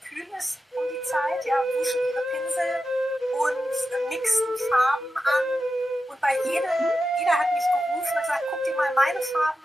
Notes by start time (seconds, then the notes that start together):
0.72 B4
1.07 C5
1.28 A5 B5
1.34 E5 F5
1.44 B4
2.12 B4 C5
2.24 C5
2.67 E5
2.83 C5
3.19 B4
3.27 B4
3.35 B4
3.47 B4
3.55 B4 C5
3.63 B4
3.69 B4
3.79 B4
3.89 B4
4.18 B4
4.24 A4
4.58 B4
5.26 C5 E5
5.31 C5
5.60 B4
6.31 C5
6.38 A4
6.43 C4 E4 B4
6.50 F4
6.55 A4 B4
6.63 C5 E5
6.80 C4 E4
6.85 F4 A4
6.91 B4
6.97 E5
7.01 F5
8.06 E5
8.35 E5
8.41 C5
8.94 C5
9.11 B4